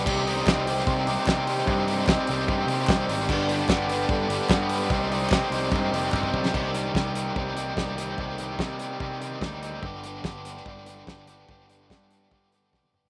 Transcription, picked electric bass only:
\new Staff \with { instrumentName = "Picked electric bass" } { \clef bass \time 4/4 \key c \minor \tempo 4 = 147 c,4 c,4 c8 c,16 r16 c4 | g,4 c,16 r16 c,8 g,8 c8 c,8 aes,,8 | g,,4 g,,4 g,8 g,,16 r16 g,4 | c,4 c,16 r16 c,8 g,8 f,,8 g,,8 b,,8 |
c,4 c,4 c,4 c,4 | c,4 c4 c4 d,4 | g,,4 g,,4 g,,4 g,,4 | g,,4 g,4 g,4 b,,8 g,,8 | }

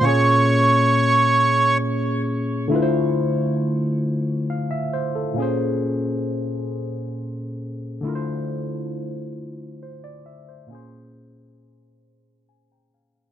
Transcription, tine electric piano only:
\new Staff \with { instrumentName = "Tine electric piano" } { \time 6/8 \key bes \lydian \tempo 4. = 45 << { r2. | r2 f''16 e''16 c''16 a'16~ | a'16 r2 r8. | r2 c''16 d''16 e''16 c''16~ |
c''16 r4. r16 aes''16 <g'' bes''>16 <f'' aes''>16 f''16 | } \\ { <bes, bes des' aes' des''>2. | <d a e' f' b' c''>2. | <bes, bes des' aes' c''>2. | <d a e' f' bes' c''>2. |
<bes, bes des' aes' c''>2. | } >> }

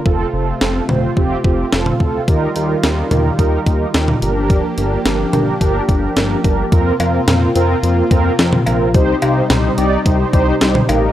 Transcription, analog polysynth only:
\new Staff \with { instrumentName = "Analog polysynth" } { \time 4/4 \key f \mixolydian \tempo 4 = 108 <c' f' a'>8 <c' f' a'>8 <c' f' a'>8 <c' f' c''>8 <c' f' g'>8 <c' f' g'>8 <c' f' a'>8 <c' f' a'>8 | <ees' g' bes'>8 <ees' g' bes'>8 <ees' g' bes'>8 <ees' g' bes'>8 <ees' g' bes'>8 <ees' g' bes'>8 <ees' g' bes'>8 <d' g' bes'>8~ | <d' g' bes'>8 <d' g' bes'>8 <d' g' bes'>8 <d' g' bes'>8 <d' g' bes'>8 <d' g' bes'>8 <d' g' bes'>8 <d' g' bes'>8 | <c' f' bes'>8 <c' f' bes'>8 <c' f' bes'>8 <c' f' bes'>8 <c' f' bes'>8 <c' f' bes'>8 <c' f' bes'>8 <c' f' bes'>8 |
<ees' g' c''>8 <ees' g' c''>8 <ees' g' c''>8 <ees' g' d''>8 <ees' g' c''>8 <ees' g' c''>8 <ees' g' c''>8 <ees' g' bes'>8 | }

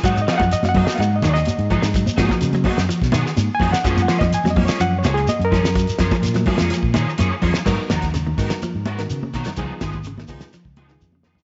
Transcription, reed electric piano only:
<<
  \new Staff \with { instrumentName = "Reed electric piano" } { \time 4/4 \key gis \dorian \tempo 4 = 126 \tuplet 3/2 { fis''8 dis''8 <eis'' fis''>8 dis''8 <eis'' fis''>8 dis''8 <eis'' fis''>8 dis''8 <d'' dis''>8~ } <d'' dis''>4~ | <d'' dis''>4. r4. \tuplet 3/2 { r8 gis''8 fis''8 } | \tuplet 3/2 { r8 fis''8 dis''8 gis''8 dis''8 cis''8 fis''8 cis''8 gis'8 dis''8 ais'4~ } | ais'2~ ais'8 r4. |
<b dis' fis' ais'>8 r4 <b dis' fis' ais'>8 r8. <b dis' fis' ais'>8 r8. | <b dis' eis' gis'>8 r4 <b dis' eis' gis'>8 r8. <b dis' eis' gis'>8 r8. | }
  \new Staff \with { instrumentName = "Reed electric piano" } { \time 4/4 \key gis \dorian r4. <ais b fis'>8 r2 | r8 <ais b fis'>8 r2. | <gis ais eis'>8 r4 <gis ais eis'>8 r2 | r4. <gis ais eis'>8 r2 |
r1 | r1 | }
>>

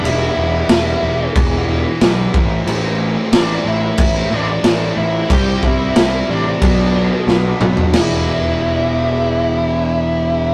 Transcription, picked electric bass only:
\new Staff \with { instrumentName = "Picked electric bass" } { \clef bass \time 4/4 \key e \minor \tempo 4 = 91 e,,8 e,,8 e,,8 e,,8 e,,4 b,,8 a,,8 | a,,4 a,,8 a,,8 a,,8 a,,8 a,,8 a,,8 | c,8 c,8 c,8 a,,8 b,,4 b,,8 b,,8 | e,,1 | }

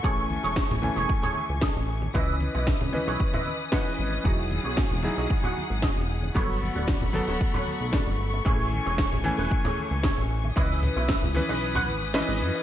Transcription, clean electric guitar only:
\new Staff \with { instrumentName = "Clean electric guitar" } { \time 4/4 \key a \lydian \tempo 4 = 114 <gis' a' cis''>8 r16 <gis' a' cis''>8 r8 <gis' a' cis''>16 r16 <gis' a' cis''>16 r8 <gis' a' dis''>16 r8. | <e' b' dis''>8 r16 <e' b' dis''>8 r8 <e' b' cis''>16 r16 <e' b' dis''>16 r8 <e' b' fis''>16 r8. | <fis' gis' dis''>8 r16 <fis' gis' cis''>8 r8 <fis' gis' dis''>16 r16 <fis' gis' fis''>16 r8 <fis' gis' dis''>16 r8. | <fis' a' b' cis''>8 r16 <fis' a' b' d''>8 r8 <fis' a' b' cis''>16 r16 <fis' a' b' cis''>16 r8 <fis' a' b' d''>16 r8. |
<gis' a' cis''>8 r16 <gis' a' cis''>8 r8 <gis' a' b'>16 r16 <gis' a' cis''>16 r8 <gis' a' cis''>16 r8. | <e' b' dis''>8 r16 <e' b' e''>8 r8 <e' b' dis''>16 r16 <e' b' fis''>16 r8 <e' b' dis''>16 r8. | }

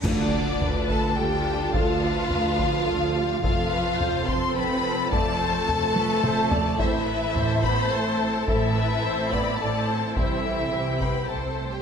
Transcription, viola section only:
\new Staff \with { instrumentName = "Viola section" } { \time 3/4 \key d \dorian \tempo 4 = 107 r4 b'4 a'8 g'8 | a'8 b'4. a'8 g'8 | a'8 b'8 c''8 c'4. | d''8 c''8 a'8 b'8 c''8 d''8 |
c''8 b'8 c''2 | a'8 b'8 c''8 d''8 d''8 c''8 | c''8 a'8 g'4 c''4 | }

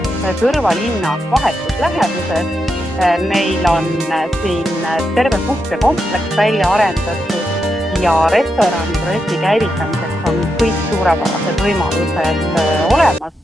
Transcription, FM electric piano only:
\new Staff \with { instrumentName = "FM electric piano" } { \time 4/4 \key c \minor \tempo 4 = 91 <g c' ees' c''>4. r2 <g c' ees' c''>8 | <g c' ees' f'>4. r2 <g c' ees' c''>8 | <g bes d' bes'>4. r2 <g bes d' bes'>8 | <g bes d' bes'>4. r2 <g bes d' bes'>8 |
<ees g bes d' bes'>4. r8 <g bes d' ees' c''>8 <ees g bes d' bes'>4 r8 | }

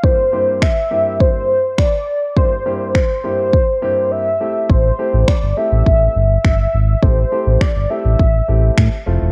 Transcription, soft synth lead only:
\new Staff \with { instrumentName = "Soft synth lead" } { \time 4/4 \key a \phrygian \tempo 4 = 103 c''4 e''4 c''4 d''4 | c''8 c''2~ c''8 e''4 | c''4 d''8 e''4. e''4 | c''4 d''8 e''2 r8 | }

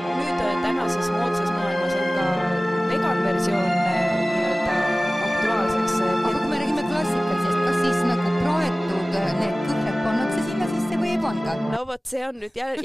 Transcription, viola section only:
\new Staff \with { instrumentName = "Viola section" } { \clef bass \time 3/4 \key d \minor \tempo 4 = 77 << { f'2. | f'2.~ | f'2. | aes'2. |
a'4 g8 f8 e'8 d8 | } \\ { f2. | f2.~ | f2. | f2.~ |
f4 r2 | } >> }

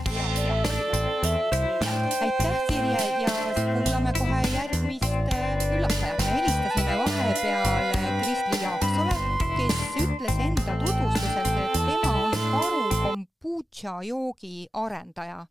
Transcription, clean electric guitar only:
\new Staff \with { instrumentName = "Clean electric guitar" } { \time 9/8 \key a \minor \tempo 4. = 68 c'4 d'8 c'4 e'8 d'4 c'8 | c'4 d'8 c'4 e'8 d'4 c'8 | c'4 d'8 c'4 e'8 d'4 c'8 | c'4 d'8 c'4 e'8 d'4 c'8 |
c'4 d'8 c'4 e'8 d'4 c'8 | }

